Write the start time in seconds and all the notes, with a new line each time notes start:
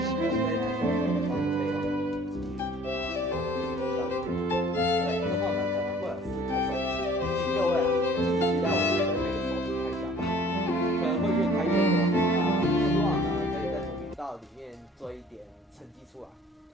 Already playing: E2 G3 C4 G4 C5
0.20 E4
0.32 A2 A3 C4 E4 C5
0.57 B3
0.81 F2 A3 D4 D5
1.07 F3
1.32 G2 D3 B4
1.83 B3 D4 D5
2.35 C2 G4
2.59 C4 G5
2.84 G4 C5 E5
3.08 E4
3.15 D5
3.31 E2 A4 C5
3.55 C4
3.78 G4 B4 C5
4.03 G4
4.10 C5
4.25 F2 F4 A4
4.50 A4 C5 A5
4.73 F2 A4 F5
5.00 A4 D5
5.08 E5
5.22 G2 B4 D5
5.51 B3
5.75 D5
6.00 G4
6.22 C2 G4 A4
6.49 C4 G5
6.73 G4 C5 E5
6.98 G4
7.06 D5
7.22 E2 C5
7.46 C4
7.68 G4 B4 C5
7.92 G4
8.04 C5
8.17 F2 A4
8.41 F4 A4 F5
8.65 G2 F4 G4 E5
8.91 F4 G4
8.99 D5
9.15 C2 E4 C5
9.42 C4
9.67 G4
9.93 E4
10.17 F2 A3 F4 A4
10.54 G3
10.67 A3 C4 F4
11.04 C4
11.17 F2 A#3 D4
11.51 A3
11.65 G3 D4 F4 A#4
11.88 F3
12.12 F2 A3 C4 F4 A4
12.46 G3
12.62 D2 A3 D4 F4 A4
12.88 F3
13.12 C2 E3 G4
13.62 E4 G4 C5